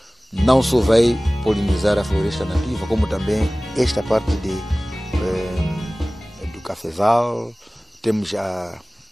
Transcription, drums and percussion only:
0.39 kick medium
0.39 closed hi-hat medium
0.60 open hi-hat medium
0.82 kick loud
0.82 snare loud
0.82 closed hi-hat medium
1.04 open hi-hat medium
1.25 kick loud
1.25 closed hi-hat medium
1.47 open hi-hat medium
1.68 kick loud
1.68 snare loud
1.68 closed hi-hat medium
1.90 open hi-hat medium
2.11 kick medium
2.11 closed hi-hat medium
2.33 open hi-hat medium
2.54 kick loud
2.54 snare loud
2.54 closed hi-hat medium
2.77 open hi-hat medium
2.98 kick loud
2.98 closed hi-hat medium
3.19 open hi-hat medium
3.40 kick loud
3.40 snare loud
3.40 closed hi-hat medium
3.63 open hi-hat medium
3.84 kick medium
3.84 closed hi-hat medium
4.05 open hi-hat medium
4.27 kick loud
4.27 snare loud
4.27 closed hi-hat medium
4.49 open hi-hat medium
4.70 kick loud
4.70 closed hi-hat medium
4.92 open hi-hat medium
5.13 kick loud
5.13 snare loud
5.13 closed hi-hat medium
5.35 open hi-hat medium
5.56 kick medium
5.56 closed hi-hat medium
5.78 open hi-hat medium
6.00 kick loud
6.00 snare loud
6.00 closed hi-hat medium
6.22 open hi-hat medium
6.42 kick medium
6.42 closed hi-hat medium
6.64 open hi-hat medium
6.86 kick loud
6.86 snare medium
7.08 snare medium
7.20 snare medium

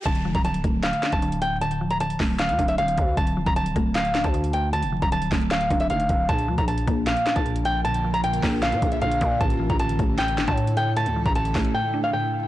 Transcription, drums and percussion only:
0.06 kick loud
0.06 closed hi-hat medium
0.15 closed hi-hat medium
0.35 kick loud
0.35 closed hi-hat medium
0.44 closed hi-hat loud
0.54 closed hi-hat medium
0.64 kick medium
0.64 closed hi-hat medium
0.83 snare loud
0.83 clap loud
0.83 closed hi-hat medium
0.93 closed hi-hat medium
1.03 snare loud
1.03 clap medium
1.03 closed hi-hat medium
1.12 kick medium
1.12 closed hi-hat medium
1.22 closed hi-hat medium
1.32 closed hi-hat medium
1.42 closed hi-hat medium
1.61 closed hi-hat medium
1.71 closed hi-hat medium
1.90 closed hi-hat medium
2.00 closed hi-hat loud
2.10 closed hi-hat medium
2.20 kick medium
2.20 snare loud
2.20 clap medium
2.20 open hi-hat medium
2.39 snare loud
2.39 clap loud
2.39 closed hi-hat medium
2.49 closed hi-hat medium
2.59 kick medium
2.59 closed hi-hat medium
2.68 closed hi-hat medium
2.78 closed hi-hat medium
2.88 closed hi-hat medium
2.98 kick loud
2.98 closed hi-hat medium
3.17 kick loud
3.17 closed hi-hat medium
3.27 closed hi-hat medium
3.46 kick loud
3.46 closed hi-hat medium
3.56 closed hi-hat loud
3.66 closed hi-hat medium
3.76 kick medium
3.76 closed hi-hat medium
3.95 snare loud
3.95 clap loud
3.95 closed hi-hat medium
4.05 closed hi-hat medium
4.15 snare loud
4.15 clap medium
4.15 closed hi-hat medium
4.24 kick medium
4.24 closed hi-hat medium
4.34 closed hi-hat medium
4.44 closed hi-hat medium
4.53 closed hi-hat medium
4.73 closed hi-hat medium
4.83 closed hi-hat medium
5.02 kick loud
5.02 closed hi-hat medium
5.12 closed hi-hat medium
5.22 closed hi-hat medium
5.32 kick medium
5.32 snare loud
5.32 clap medium
5.32 closed hi-hat medium
5.32 open hi-hat medium
5.41 closed hi-hat soft
5.51 snare loud
5.51 clap loud
5.51 closed hi-hat medium
5.61 closed hi-hat medium
5.70 kick loud
5.70 closed hi-hat medium
5.80 closed hi-hat medium
5.90 closed hi-hat medium
6.00 closed hi-hat medium
6.09 kick loud
6.09 closed hi-hat medium
6.29 kick loud
6.29 closed hi-hat medium
6.38 closed hi-hat medium
6.58 kick loud
6.58 closed hi-hat medium
6.68 closed hi-hat loud
6.78 closed hi-hat medium
6.87 kick medium
6.87 closed hi-hat medium
7.07 snare loud
7.07 clap medium
7.07 closed hi-hat medium
7.17 closed hi-hat medium
7.26 snare loud
7.26 clap medium
7.26 closed hi-hat medium
7.36 kick medium
7.36 closed hi-hat medium
7.46 closed hi-hat medium
7.56 closed hi-hat medium
7.65 closed hi-hat medium
7.85 closed hi-hat medium
7.94 closed hi-hat medium
8.14 closed hi-hat medium
8.24 closed hi-hat loud
8.34 closed hi-hat medium
8.43 kick medium
8.43 snare loud
8.43 clap medium
8.43 open hi-hat medium
8.62 snare loud
8.62 clap loud
8.62 closed hi-hat medium
8.72 closed hi-hat medium
8.82 kick loud
8.82 closed hi-hat medium
8.92 closed hi-hat medium
9.02 closed hi-hat medium
9.11 closed hi-hat medium
9.21 kick medium
9.21 closed hi-hat medium
9.41 kick loud
9.41 closed hi-hat medium
9.50 closed hi-hat medium
9.70 kick medium
9.70 closed hi-hat medium
9.80 closed hi-hat loud
9.89 closed hi-hat medium
9.99 kick medium
9.99 closed hi-hat medium
10.18 snare loud
10.18 clap loud
10.18 closed hi-hat medium
10.28 closed hi-hat medium
10.38 snare loud
10.38 clap medium
10.38 closed hi-hat medium
10.47 kick loud
10.47 closed hi-hat medium
10.57 closed hi-hat medium
10.67 closed hi-hat medium
10.77 closed hi-hat medium
10.97 closed hi-hat medium
11.06 closed hi-hat medium
11.26 kick loud
11.26 closed hi-hat medium
11.35 closed hi-hat loud
11.45 closed hi-hat medium
11.55 kick medium
11.55 snare loud
11.55 clap medium
11.55 closed hi-hat medium
11.55 open hi-hat medium
11.65 closed hi-hat soft

